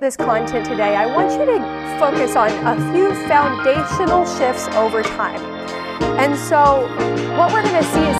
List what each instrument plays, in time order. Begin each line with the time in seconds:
0.19 upright piano D#2 D#3 D#4 G4 A#4 D5 G5, tonewheel organ A#3 D#4 G4 D5
1.16 upright piano D#2 D#3 D#4 G4 A#4 C#5 G5, tonewheel organ A#3 D#4 G4 C#5
2.11 upright piano D#2 D#3 D#4 G4 G#4, tonewheel organ D#3 G#3 D#4 C5 G5, snare
2.16 upright piano C5 G5
2.47 snare
2.62 high tom
2.77 high tom
3.10 mid tom
3.26 mid tom
3.42 upright piano C6 G6, mid tom
3.59 upright piano F6
3.75 upright piano F5 D#6, floor tom
3.91 upright piano C6, floor tom
4.05 upright piano F1 F2 D#4 F4 A4, tonewheel organ A3 D#4 F4 C5, kick, closed hi-hat
4.09 upright piano C5 D#5
4.17 upright piano F5
4.39 closed hi-hat
4.71 closed hi-hat
5.03 cross-stick, closed hi-hat
5.37 closed hi-hat
5.67 closed hi-hat
6.00 upright piano A#1 A#2 D#4 F4 G#4 A#4 F5, tonewheel organ G#3 D#4 F4 A#4, kick, closed hi-hat
6.34 closed hi-hat
6.65 kick, closed hi-hat
6.97 upright piano A#1 A#2 D4 F4 G#4 A#4 F5, tonewheel organ G#3 D4 F4 A#4, snare
7.15 snare
7.29 upright piano F5
7.48 snare
7.59 tonewheel organ C5, upright piano G#5
7.64 snare
7.80 snare
7.92 fingered electric bass D#2, tonewheel organ F3 G3 A#3 G4 A#4 D5, upright piano G3 A#3 D4 D#4 G4 D5, string section G5 A#5 D6, kick, crash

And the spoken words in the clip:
this content today, I want you to focus on a few foundational shifts over time. And so, what we're going to see is